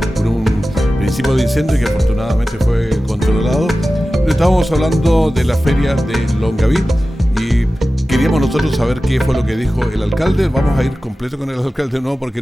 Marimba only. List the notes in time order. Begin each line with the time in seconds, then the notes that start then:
Already playing: E5
0.77 A#4
1.38 D5
1.86 C5
2.00 A#4
3.22 A4
3.83 D5
4.14 C5